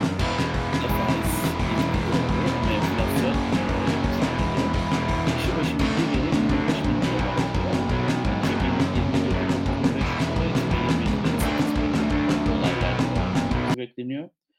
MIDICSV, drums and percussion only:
0, 0, Header, 1, 2, 480
1, 0, Start_track
1, 0, Tempo, 350672
1, 266, Time_signature, 4, 2, 24, 8
1, 18809, End_track
2, 0, Start_track
2, 0, Title_t, "Drums"
2, 39, Note_on_c, 9, 38, 113
2, 176, Note_off_c, 9, 38, 0
2, 263, Note_on_c, 9, 49, 101
2, 266, Note_on_c, 9, 36, 112
2, 400, Note_off_c, 9, 49, 0
2, 403, Note_off_c, 9, 36, 0
2, 528, Note_on_c, 9, 38, 113
2, 664, Note_off_c, 9, 38, 0
2, 740, Note_on_c, 9, 46, 61
2, 744, Note_on_c, 9, 36, 110
2, 876, Note_off_c, 9, 46, 0
2, 881, Note_off_c, 9, 36, 0
2, 998, Note_on_c, 9, 38, 115
2, 1135, Note_off_c, 9, 38, 0
2, 1223, Note_on_c, 9, 46, 57
2, 1224, Note_on_c, 9, 36, 107
2, 1360, Note_off_c, 9, 46, 0
2, 1361, Note_off_c, 9, 36, 0
2, 1486, Note_on_c, 9, 38, 113
2, 1622, Note_off_c, 9, 38, 0
2, 1705, Note_on_c, 9, 36, 110
2, 1709, Note_on_c, 9, 46, 63
2, 1842, Note_off_c, 9, 36, 0
2, 1846, Note_off_c, 9, 46, 0
2, 1970, Note_on_c, 9, 38, 123
2, 2107, Note_off_c, 9, 38, 0
2, 2183, Note_on_c, 9, 36, 114
2, 2184, Note_on_c, 9, 46, 64
2, 2320, Note_off_c, 9, 36, 0
2, 2321, Note_off_c, 9, 46, 0
2, 2434, Note_on_c, 9, 38, 116
2, 2570, Note_off_c, 9, 38, 0
2, 2655, Note_on_c, 9, 46, 66
2, 2657, Note_on_c, 9, 36, 119
2, 2792, Note_off_c, 9, 46, 0
2, 2793, Note_off_c, 9, 36, 0
2, 2909, Note_on_c, 9, 38, 118
2, 3046, Note_off_c, 9, 38, 0
2, 3131, Note_on_c, 9, 36, 106
2, 3131, Note_on_c, 9, 46, 61
2, 3268, Note_off_c, 9, 36, 0
2, 3268, Note_off_c, 9, 46, 0
2, 3370, Note_on_c, 9, 38, 108
2, 3507, Note_off_c, 9, 38, 0
2, 3600, Note_on_c, 9, 46, 62
2, 3609, Note_on_c, 9, 36, 117
2, 3737, Note_off_c, 9, 46, 0
2, 3745, Note_off_c, 9, 36, 0
2, 3858, Note_on_c, 9, 38, 111
2, 3995, Note_off_c, 9, 38, 0
2, 4081, Note_on_c, 9, 46, 57
2, 4089, Note_on_c, 9, 36, 123
2, 4218, Note_off_c, 9, 46, 0
2, 4226, Note_off_c, 9, 36, 0
2, 4329, Note_on_c, 9, 38, 116
2, 4465, Note_off_c, 9, 38, 0
2, 4573, Note_on_c, 9, 36, 112
2, 4573, Note_on_c, 9, 46, 63
2, 4709, Note_off_c, 9, 36, 0
2, 4710, Note_off_c, 9, 46, 0
2, 4825, Note_on_c, 9, 38, 116
2, 4962, Note_off_c, 9, 38, 0
2, 5049, Note_on_c, 9, 46, 58
2, 5052, Note_on_c, 9, 36, 114
2, 5186, Note_off_c, 9, 46, 0
2, 5188, Note_off_c, 9, 36, 0
2, 5302, Note_on_c, 9, 38, 108
2, 5439, Note_off_c, 9, 38, 0
2, 5525, Note_on_c, 9, 46, 58
2, 5533, Note_on_c, 9, 36, 111
2, 5662, Note_off_c, 9, 46, 0
2, 5669, Note_off_c, 9, 36, 0
2, 5773, Note_on_c, 9, 38, 123
2, 5910, Note_off_c, 9, 38, 0
2, 6000, Note_on_c, 9, 46, 63
2, 6012, Note_on_c, 9, 36, 115
2, 6137, Note_off_c, 9, 46, 0
2, 6149, Note_off_c, 9, 36, 0
2, 6255, Note_on_c, 9, 38, 112
2, 6392, Note_off_c, 9, 38, 0
2, 6481, Note_on_c, 9, 46, 71
2, 6489, Note_on_c, 9, 36, 117
2, 6618, Note_off_c, 9, 46, 0
2, 6626, Note_off_c, 9, 36, 0
2, 6730, Note_on_c, 9, 38, 113
2, 6867, Note_off_c, 9, 38, 0
2, 6959, Note_on_c, 9, 46, 63
2, 6971, Note_on_c, 9, 36, 109
2, 7096, Note_off_c, 9, 46, 0
2, 7108, Note_off_c, 9, 36, 0
2, 7213, Note_on_c, 9, 38, 118
2, 7350, Note_off_c, 9, 38, 0
2, 7452, Note_on_c, 9, 36, 109
2, 7459, Note_on_c, 9, 38, 68
2, 7588, Note_off_c, 9, 36, 0
2, 7596, Note_off_c, 9, 38, 0
2, 7693, Note_on_c, 9, 38, 93
2, 7830, Note_off_c, 9, 38, 0
2, 7926, Note_on_c, 9, 57, 123
2, 7933, Note_on_c, 9, 36, 119
2, 8063, Note_off_c, 9, 57, 0
2, 8069, Note_off_c, 9, 36, 0
2, 8176, Note_on_c, 9, 38, 112
2, 8313, Note_off_c, 9, 38, 0
2, 8402, Note_on_c, 9, 51, 74
2, 8409, Note_on_c, 9, 36, 115
2, 8539, Note_off_c, 9, 51, 0
2, 8546, Note_off_c, 9, 36, 0
2, 8656, Note_on_c, 9, 38, 113
2, 8793, Note_off_c, 9, 38, 0
2, 8886, Note_on_c, 9, 51, 77
2, 8890, Note_on_c, 9, 36, 115
2, 9022, Note_off_c, 9, 51, 0
2, 9027, Note_off_c, 9, 36, 0
2, 9146, Note_on_c, 9, 38, 110
2, 9283, Note_off_c, 9, 38, 0
2, 9365, Note_on_c, 9, 51, 79
2, 9370, Note_on_c, 9, 36, 114
2, 9502, Note_off_c, 9, 51, 0
2, 9506, Note_off_c, 9, 36, 0
2, 9613, Note_on_c, 9, 38, 119
2, 9750, Note_off_c, 9, 38, 0
2, 9837, Note_on_c, 9, 51, 78
2, 9844, Note_on_c, 9, 36, 116
2, 9974, Note_off_c, 9, 51, 0
2, 9981, Note_off_c, 9, 36, 0
2, 10096, Note_on_c, 9, 38, 118
2, 10233, Note_off_c, 9, 38, 0
2, 10325, Note_on_c, 9, 51, 80
2, 10328, Note_on_c, 9, 36, 123
2, 10462, Note_off_c, 9, 51, 0
2, 10465, Note_off_c, 9, 36, 0
2, 10578, Note_on_c, 9, 38, 119
2, 10715, Note_off_c, 9, 38, 0
2, 10806, Note_on_c, 9, 36, 109
2, 10806, Note_on_c, 9, 51, 78
2, 10942, Note_off_c, 9, 36, 0
2, 10943, Note_off_c, 9, 51, 0
2, 11063, Note_on_c, 9, 38, 109
2, 11200, Note_off_c, 9, 38, 0
2, 11287, Note_on_c, 9, 51, 72
2, 11289, Note_on_c, 9, 36, 117
2, 11424, Note_off_c, 9, 51, 0
2, 11426, Note_off_c, 9, 36, 0
2, 11545, Note_on_c, 9, 38, 123
2, 11682, Note_off_c, 9, 38, 0
2, 11767, Note_on_c, 9, 51, 76
2, 11773, Note_on_c, 9, 36, 117
2, 11904, Note_off_c, 9, 51, 0
2, 11910, Note_off_c, 9, 36, 0
2, 12042, Note_on_c, 9, 38, 109
2, 12179, Note_off_c, 9, 38, 0
2, 12258, Note_on_c, 9, 36, 116
2, 12267, Note_on_c, 9, 51, 76
2, 12394, Note_off_c, 9, 36, 0
2, 12404, Note_off_c, 9, 51, 0
2, 12510, Note_on_c, 9, 38, 114
2, 12647, Note_off_c, 9, 38, 0
2, 12738, Note_on_c, 9, 51, 72
2, 12739, Note_on_c, 9, 36, 108
2, 12875, Note_off_c, 9, 51, 0
2, 12876, Note_off_c, 9, 36, 0
2, 12994, Note_on_c, 9, 38, 109
2, 13131, Note_off_c, 9, 38, 0
2, 13221, Note_on_c, 9, 36, 113
2, 13225, Note_on_c, 9, 51, 72
2, 13358, Note_off_c, 9, 36, 0
2, 13362, Note_off_c, 9, 51, 0
2, 13472, Note_on_c, 9, 38, 117
2, 13608, Note_off_c, 9, 38, 0
2, 13702, Note_on_c, 9, 36, 120
2, 13707, Note_on_c, 9, 51, 77
2, 13839, Note_off_c, 9, 36, 0
2, 13844, Note_off_c, 9, 51, 0
2, 13963, Note_on_c, 9, 38, 115
2, 14100, Note_off_c, 9, 38, 0
2, 14184, Note_on_c, 9, 36, 122
2, 14185, Note_on_c, 9, 51, 84
2, 14321, Note_off_c, 9, 36, 0
2, 14322, Note_off_c, 9, 51, 0
2, 14440, Note_on_c, 9, 38, 112
2, 14577, Note_off_c, 9, 38, 0
2, 14660, Note_on_c, 9, 36, 107
2, 14661, Note_on_c, 9, 51, 77
2, 14797, Note_off_c, 9, 36, 0
2, 14798, Note_off_c, 9, 51, 0
2, 14903, Note_on_c, 9, 38, 110
2, 15040, Note_off_c, 9, 38, 0
2, 15138, Note_on_c, 9, 36, 114
2, 15144, Note_on_c, 9, 38, 66
2, 15275, Note_off_c, 9, 36, 0
2, 15281, Note_off_c, 9, 38, 0
2, 15392, Note_on_c, 9, 38, 95
2, 15529, Note_off_c, 9, 38, 0
2, 15604, Note_on_c, 9, 51, 74
2, 15604, Note_on_c, 9, 57, 102
2, 15616, Note_on_c, 9, 36, 111
2, 15741, Note_off_c, 9, 51, 0
2, 15741, Note_off_c, 9, 57, 0
2, 15753, Note_off_c, 9, 36, 0
2, 15868, Note_on_c, 9, 38, 112
2, 16004, Note_off_c, 9, 38, 0
2, 16088, Note_on_c, 9, 51, 76
2, 16094, Note_on_c, 9, 36, 123
2, 16225, Note_off_c, 9, 51, 0
2, 16231, Note_off_c, 9, 36, 0
2, 16339, Note_on_c, 9, 38, 109
2, 16476, Note_off_c, 9, 38, 0
2, 16557, Note_on_c, 9, 51, 70
2, 16571, Note_on_c, 9, 36, 112
2, 16694, Note_off_c, 9, 51, 0
2, 16708, Note_off_c, 9, 36, 0
2, 16825, Note_on_c, 9, 38, 118
2, 16962, Note_off_c, 9, 38, 0
2, 17054, Note_on_c, 9, 36, 114
2, 17055, Note_on_c, 9, 51, 72
2, 17191, Note_off_c, 9, 36, 0
2, 17192, Note_off_c, 9, 51, 0
2, 17302, Note_on_c, 9, 38, 119
2, 17439, Note_off_c, 9, 38, 0
2, 17531, Note_on_c, 9, 51, 75
2, 17535, Note_on_c, 9, 36, 117
2, 17668, Note_off_c, 9, 51, 0
2, 17672, Note_off_c, 9, 36, 0
2, 17779, Note_on_c, 9, 38, 119
2, 17916, Note_off_c, 9, 38, 0
2, 18005, Note_on_c, 9, 51, 78
2, 18014, Note_on_c, 9, 36, 120
2, 18141, Note_off_c, 9, 51, 0
2, 18151, Note_off_c, 9, 36, 0
2, 18277, Note_on_c, 9, 38, 116
2, 18414, Note_off_c, 9, 38, 0
2, 18496, Note_on_c, 9, 36, 108
2, 18496, Note_on_c, 9, 51, 74
2, 18633, Note_off_c, 9, 36, 0
2, 18633, Note_off_c, 9, 51, 0
2, 18749, Note_on_c, 9, 38, 114
2, 18809, Note_off_c, 9, 38, 0
2, 18809, End_track
0, 0, End_of_file